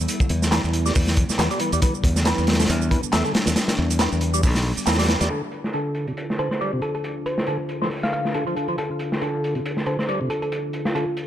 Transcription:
Already playing: analog synth pad G3 B3 E4
0.08 closed hi-hat, shaker
0.20 kick, shaker
0.29 fingered electric bass E2, closed hi-hat
0.42 snare, shaker
0.52 tonewheel organ E3, snare, clap, closed hi-hat, shaker
0.64 fingered electric bass E2, shaker
0.73 closed hi-hat
0.86 tonewheel organ G3, snare, shaker
0.95 fingered electric bass E2, kick, open hi-hat, shaker
1.07 snare, shaker
1.17 kick, closed hi-hat
1.29 muted fingered electric bass stroke, snare, shaker
1.39 fingered electric bass E2, tonewheel organ E3, snare, clap, closed hi-hat, shaker
1.51 tonewheel organ G3, closed hi-hat, shaker
1.60 tonewheel organ E3, closed hi-hat
1.72 fingered electric bass E2, tonewheel organ G3, closed hi-hat, shaker
1.82 tonewheel organ E3, analog synth pad D4, kick, closed hi-hat, shaker
1.95 shaker
2.04 fingered electric bass E2, kick, closed hi-hat
2.16 snare, shaker
2.25 tonewheel organ E3, snare, clap, closed hi-hat, shaker
2.38 fingered electric bass E2, shaker
2.47 snare, closed hi-hat
2.53 snare, closed hi-hat
2.59 tonewheel organ D3, snare, closed hi-hat, shaker
2.65 snare, closed hi-hat
2.69 fingered electric bass E2, closed hi-hat, shaker
2.82 shaker
2.91 tonewheel organ E3, kick, closed hi-hat
3.03 muted fingered electric bass stroke, shaker
3.12 fingered electric bass E2, tonewheel organ A3, snare, clap, closed hi-hat, shaker
3.25 tonewheel organ D3, shaker
3.35 snare, closed hi-hat
3.46 fingered electric bass E2, snare, closed hi-hat, shaker
3.56 snare, closed hi-hat, shaker
3.68 snare, closed hi-hat, shaker
3.79 fingered electric bass E2
3.90 closed hi-hat, shaker
3.99 tonewheel organ E3, snare, clap, closed hi-hat, shaker
4.12 fingered electric bass E2, shaker
4.21 closed hi-hat
4.34 tonewheel organ G3, shaker
4.43 fingered electric bass B1, kick, open hi-hat, shaker
4.54 snare, shaker
4.77 muted fingered electric bass stroke, shaker
4.87 fingered electric bass E2, tonewheel organ E3, snare, clap, closed hi-hat, shaker
4.93 snare, closed hi-hat
4.99 tonewheel organ G3, snare, closed hi-hat, shaker
5.03 snare, closed hi-hat
5.08 tonewheel organ E3, snare, closed hi-hat
5.21 fingered electric bass E2, tonewheel organ G3, snare, closed hi-hat, shaker
5.30 tonewheel organ D3, analog synth pad D3 D4 F4 A4, closed hi-hat
5.52 closed hi-hat
5.64 snare
5.73 tonewheel organ D3, closed hi-hat
5.95 closed hi-hat
6.07 tonewheel organ C3, closed hi-hat
6.17 closed hi-hat
6.30 snare
6.39 tonewheel organ D3, synth pluck C5, closed hi-hat
6.51 synth pluck C5, snare
6.61 tonewheel organ G3, closed hi-hat
6.73 tonewheel organ C3
6.82 synth pluck A4, closed hi-hat
6.95 synth pluck A4, closed hi-hat
7.04 closed hi-hat
7.26 synth pluck C5, closed hi-hat
7.38 snare
7.47 tonewheel organ D3, closed hi-hat
7.69 closed hi-hat
7.82 tonewheel organ F3, snare
7.91 open hi-hat
8.03 synth pluck F5, snare
8.13 synth pluck F5, closed hi-hat
8.25 snare
8.34 tonewheel organ D3, closed hi-hat
8.47 tonewheel organ F3, closed hi-hat
8.57 tonewheel organ D3, closed hi-hat
8.68 tonewheel organ F3, closed hi-hat
8.78 tonewheel organ D3, closed hi-hat
8.99 closed hi-hat
9.12 snare
9.22 tonewheel organ D3, closed hi-hat
9.44 closed hi-hat
9.55 tonewheel organ C3, closed hi-hat
9.66 closed hi-hat
9.77 snare
9.86 tonewheel organ D3, synth pluck C5, closed hi-hat
9.99 synth pluck C5, snare
10.09 tonewheel organ G3, closed hi-hat
10.21 tonewheel organ C3
10.30 synth pluck A4, closed hi-hat
10.42 synth pluck A4, closed hi-hat
10.52 closed hi-hat
10.73 closed hi-hat
10.85 synth pluck F4, snare
10.95 tonewheel organ D3, synth pluck F4, closed hi-hat
11.17 closed hi-hat

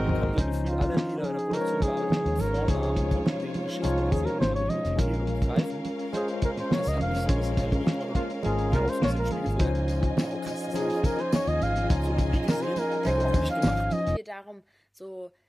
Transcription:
Already playing: fingered electric bass G#1, tine electric piano G#3 C4 D#4 F#4 A#4, string section C4 A#4 D#5, flute section A#4 D#5 G#5 C6
0.07 mid tom, high conga
0.23 floor tom
0.36 fingered electric bass C#2, tine electric piano F3 C#4 D#4 C5, kick, closed hi-hat, muted conga
0.54 closed hi-hat
0.66 flugelhorn F4, closed hi-hat, muted conga
0.81 kick, closed hi-hat
0.94 snare, high conga
1.09 closed hi-hat
1.18 flugelhorn A#4
1.23 flugelhorn G#4, closed hi-hat, muted conga
1.39 closed hi-hat
1.51 tine electric piano F3 C#4 D#4 B4, string section G#3 F4 C#5, flugelhorn A#4, closed hi-hat, muted conga
1.61 tine electric piano C#5
1.68 closed hi-hat
1.80 flugelhorn G#4, kick, closed hi-hat, low conga
1.97 closed hi-hat
2.10 snare, high conga
2.25 fingered electric bass D#2, closed hi-hat
2.39 fingered electric bass G#1, flugelhorn A#4, closed hi-hat, high conga
2.54 snare, closed hi-hat
2.67 fingered electric bass C#2, tine electric piano F3 C#4 D#4 C#5, flugelhorn G#4, kick, closed hi-hat, muted conga
2.83 closed hi-hat
2.96 kick, closed hi-hat
3.11 kick, closed hi-hat
3.26 snare, high conga
3.40 closed hi-hat
3.54 closed hi-hat, muted conga
3.69 closed hi-hat
3.82 fingered electric bass C2, tine electric piano F3 C#4 D#4 C#5, flugelhorn F4, closed hi-hat, muted conga
3.98 closed hi-hat
4.12 fingered electric bass D#2, flugelhorn G#4, kick, closed hi-hat, low conga
4.25 flugelhorn A#4, snare, closed hi-hat
4.40 fingered electric bass G#1, flugelhorn C5, snare, high conga
4.54 flugelhorn C#5, closed hi-hat
4.69 flugelhorn D#5, closed hi-hat, high conga
4.85 fingered electric bass F1, snare, closed hi-hat
4.95 fingered electric bass A#1, tine electric piano G#3 C#4 F4 A#4, string section C#4 A#4 F5, kick, closed hi-hat, muted conga
5.14 closed hi-hat
5.27 closed hi-hat, muted conga
5.42 kick, closed hi-hat
5.56 snare, high conga
5.70 closed hi-hat
5.85 closed hi-hat, muted conga
5.99 closed hi-hat
6.12 tine electric piano G#3 C#4 F4 C5, flugelhorn G#4, closed hi-hat, muted conga
6.28 closed hi-hat
6.42 flugelhorn A#4, kick, closed hi-hat, low conga
6.57 flugelhorn C5, snare, closed hi-hat
6.71 flugelhorn C#5, snare, high conga
6.86 fingered electric bass C#2, flugelhorn D#5, closed hi-hat
6.99 fingered electric bass F1, flugelhorn F5, closed hi-hat, high conga
7.15 snare, closed hi-hat
7.26 fingered electric bass A#1, tine electric piano G#3 C#4 F4 C#5, kick, closed hi-hat, muted conga
7.44 closed hi-hat
7.57 kick, closed hi-hat, muted conga
7.72 kick, closed hi-hat
7.87 snare, high conga
8.01 closed hi-hat
8.15 horn section C#3 F3 A#3 F4, kick, closed hi-hat, muted conga
8.30 closed hi-hat
8.42 fingered electric bass G#1, horn section C#3 F3 A#3 F4, tine electric piano G#3 C#4 F4 A#4, flugelhorn G#4, closed hi-hat, muted conga
8.59 closed hi-hat
8.72 fingered electric bass C2, horn section C#3 F3 A#3 F4, flugelhorn A#4, kick, closed hi-hat, low conga
8.87 flugelhorn C5, snare, closed hi-hat
9.01 fingered electric bass A#1, horn section C#3 F3 A#3 F4, flugelhorn C#5, snare, high conga
9.16 flugelhorn A#4, closed hi-hat
9.31 flugelhorn G#4, closed hi-hat, high conga
9.46 fingered electric bass G#1, closed hi-hat
9.58 fingered electric bass C#2, tine electric piano F3 C#4 D#4 C5, string section F4 D#5 G#5, flute section G#4 D#5 F5, kick, closed hi-hat, muted conga
9.75 closed hi-hat
9.88 closed hi-hat, tambourine, muted conga
10.03 kick, closed hi-hat
10.17 snare, tambourine, high conga
10.31 closed hi-hat
10.46 closed hi-hat, tambourine, muted conga
10.61 closed hi-hat
10.73 tine electric piano F3 C#4 D#4 G#4, flugelhorn G#4, closed hi-hat, tambourine, muted conga
10.90 closed hi-hat
11.03 flugelhorn A#4, kick, closed hi-hat, tambourine, low conga
11.18 flugelhorn C5, snare, closed hi-hat
11.32 flugelhorn C#5, snare, tambourine, high conga
11.47 fingered electric bass D#2, flugelhorn D#5, closed hi-hat
11.61 fingered electric bass G#1, flugelhorn F5, closed hi-hat, tambourine, high conga
11.76 snare, closed hi-hat
11.89 fingered electric bass C#2, tine electric piano F3 C#4 D#4 F4, kick, closed hi-hat, tambourine, muted conga
12.06 closed hi-hat
12.18 kick, closed hi-hat, tambourine
12.33 kick, closed hi-hat
12.48 flugelhorn A#4, snare, tambourine, high conga
12.62 flugelhorn C5, closed hi-hat
12.76 flugelhorn A#4, closed hi-hat, tambourine, muted conga
12.92 closed hi-hat
13.04 fingered electric bass C2, tine electric piano F3 C#4 D#4 C5, flugelhorn C5, closed hi-hat, tambourine, muted conga
13.20 closed hi-hat
13.33 fingered electric bass D#2, kick, closed hi-hat, tambourine, low conga
13.49 flugelhorn F5, snare, closed hi-hat
13.62 fingered electric bass G#1, snare, tambourine, high conga
13.77 closed hi-hat
13.91 flugelhorn D#5, closed hi-hat, tambourine, high conga
14.07 fingered electric bass F1, snare, closed hi-hat

